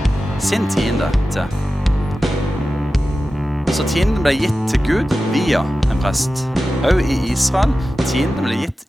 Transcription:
<<
  \new Staff \with { instrumentName = "Fingered electric bass" } { \clef bass \time 4/4 \key d \mixolydian \tempo 4 = 83 g,,8 g,8 g,,8 g,,8 g,,4 g,,8 d,8 | d,8 d,8 d,4 a,8 d,8 a,8 d,8 | c,8 c8 c,8 c,8 c,4 c,8 g,8 | }
  \new DrumStaff \with { instrumentName = "Drums" } \drummode { \time 4/4 <hho bd>4 <hho sn>16 sn16 bd8 hho8 bd8 <hho sn>4 | <hho bd>4 <hho sn>8 bd8 hho8 bd8 <hho sn>4 | <hho bd>4 <hho sn>8 bd8 hho8 bd8 <hho sn>4 | }
>>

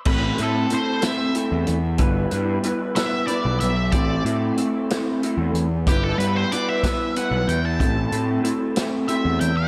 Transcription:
<<
  \new Staff \with { instrumentName = "Lead electric guitar" } { \time 6/8 \key a \minor \tempo 4. = 62 b'8 a'8 c''8 e''8 r4 | r4. e''8 d''8 e''8 | d''8 r2 r8 | g'16 a'16 b'16 c''16 d''16 e''8. fis''8 g''16 a''16~ |
a''8. r4 r16 e''8 g''16 fis''16 | }
  \new Staff \with { instrumentName = "Clean electric guitar" } { \time 6/8 \key a \minor <a c' e' a'>8 <a c' e' a'>8 <a c' e' a'>8 <a c' e' a'>8 <a c' e' a'>8 r8 | <g b e' b'>8 <g b e' b'>8 <g b e' b'>8 <g b e' b'>8 <g b e' b'>8 r8 | <a c' e' a'>8 <a c' e' a'>8 <a c' e' a'>8 <a c' e' a'>8 <a c' e' a'>8 r8 | <g b e' b'>8 <g b e' b'>8 <g b e' b'>8 <g b e' b'>8 <g b e' b'>8 r8 |
<a c' e' a'>8 <a c' e' a'>8 <a c' e' a'>8 <a c' e' a'>8 <a c' e' a'>8 r8 | }
  \new Staff \with { instrumentName = "Picked electric bass" } { \clef bass \time 6/8 \key a \minor a,,8 a,8 r4 r16 e,16 e,8 | g,,8 g,8 r4 r16 b,,16 b,,8 | a,,8 a,8 r4 r16 e,16 e,8 | g,,8 g,8 r4 r16 b,,16 e,8 |
a,,8 a,8 r4 r16 e,16 e,8 | }
  \new DrumStaff \with { instrumentName = "Drums" } \drummode { \time 6/8 <cymc bd>8 hh8 hh8 <hh sn>8 hh8 hh8 | <hh bd>8 hh8 hh8 <hh sn>8 hh8 hh8 | <hh bd>8 hh8 hh8 <hh sn>8 hh8 hh8 | <hh bd>8 hh8 hh8 <hh bd sn>8 hh8 hh8 |
<hh bd>8 hh8 hh8 <hh sn>8 hh8 hh8 | }
>>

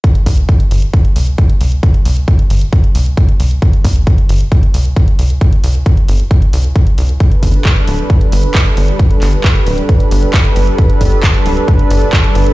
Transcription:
<<
  \new Staff \with { instrumentName = "Analog synth pad" } { \time 4/4 \key c \lydian \tempo 4 = 134 r1 | r1 | r1 | r1 |
<g d' a' b'>1~ | <g d' a' b'>1~ | <g d' a' b'>1 | }
  \new Staff \with { instrumentName = "Analog synth bass" } { \clef bass \time 4/4 \key c \lydian r8 c,8 r8 g,,8 r8 c,8 r8 c,8 | r8 c,8 r8 g,,8 r8 c,8 r8 c,8 | r8 c,8 r8 g,,8 r8 c,8 r8 c,8 | r8 c,8 r8 g,,8 r8 c,8 r8 c,8 |
r8 g,,8 r8 d,,8 r8 g,,8 r8 g,,8 | r8 g,,8 r8 d,,8 r8 g,,8 r8 g,,8 | r8 g,,8 r8 d,,8 r8 g,,8 r8 g,,8 | }
  \new DrumStaff \with { instrumentName = "Drums" } \drummode { \time 4/4 <hh bd>16 hh16 <hho bd>16 hh16 <hh bd>16 hh16 hho16 hh16 <hh bd>16 hh16 hho16 hh16 <hh bd>16 hh16 hho16 hh16 | <hh bd>16 hh16 hho16 hh16 <hh bd>16 hh16 hho16 hh16 <hh bd>16 hh16 hho16 hh16 <hh bd>16 hh16 hho16 hh16 | <hh bd>16 hh16 <hho bd>16 hh16 <hh bd>16 hh16 hho16 hh16 <hh bd>16 hh16 hho8 <hh bd>16 hh16 hho16 hh16 | <hh bd>16 hh16 hho16 hh16 <hh bd>16 hh16 hho16 hh16 <hh bd>16 hh16 hho16 hh16 <hh bd>16 hh16 hho16 hh16 |
<hh bd>16 hh16 <hho bd>16 hh16 <hc hh bd>16 hh16 hho16 hh16 <hh bd>16 hh16 hho16 hh16 <hc hh bd>16 hh16 hho16 hh16 | <hh bd>16 hh16 <hc hho>16 hh16 <hc hh bd>16 hh16 hho16 hh16 <hh bd>16 hh16 hho16 hh16 <hc hh bd>16 hh16 hho16 hh16 | <hh bd>16 hh16 <hho bd>16 hh16 <hc hh bd>16 hh16 hho16 hh16 <hh bd>16 hh16 hho16 hh16 <hc hh bd>16 hh16 hho16 hh16 | }
>>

